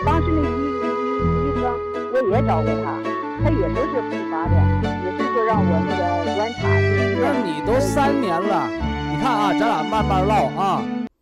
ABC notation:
X:1
M:3/4
L:1/8
Q:1/4=163
K:Dlyd
V:1 name="Violin section"
z2 [Be]2 [Be]2 | z2 [Be]2 [Be]2 | z2 [ce]2 [ce]2 | z2 [ce]2 [ce]2 |
z2 [df]2 [df]2 | z2 [df]2 [df]2 | [K:D] z2 [de]2 [de]2 | z2 [Ae]2 [Ae]2 |
z2 [Ad]2 [Ad]2 | z2 [Ad]2 [Ad]2 |]
V:2 name="Violin section"
B6- | B4- B z | c4 A2 | c2 A4 |
B2 A4 | A2 d2 f2 | [K:D] e2 d2 B2 | A2 c2 e2 |
f6- | f4- f z |]
V:3 name="Clarinet"
G6- | G4- G F | A3 E F D | E2 F D E2 |
D2 D2 F2 | D4- D z | [K:D] G3 E D2 | C2 E F E2 |
D6- | D4 z2 |]
V:4 name="Viola section"
z2 [B,E]2 [B,E]2 | z2 [B,E]2 [B,E]2 | z2 [A,E]2 [A,E]2 | z2 [A,E]2 [A,E]2 |
z2 [A,A]2 [A,A]2 | z2 [A,A]2 [A,A]2 | [K:D] z2 [B,G]2 [B,G]2 | z2 [A,G]2 [A,G]2 |
z2 D3 A, | B,2 A,2 B,2 |]
V:5 name="Cello section" clef=bass
E,,2 z4 | E,,2 z4 | A,,2 z4 | A,,2 z4 |
F,,2 z4 | F,,2 z4 | [K:D] G,,2 z4 | A,,2 z4 |
D,2 z4 | D,2 z2 A,2 |]
V:6 name="Double bass section" clef=bass
E,,,2 z4 | E,,,2 z4 | A,,,2 z4 | A,,,2 z4 |
F,,,2 z4 | F,,,2 z4 | [K:D] G,,,2 z4 | A,,,2 z4 |
D,,2 z4 | D,,2 z4 |]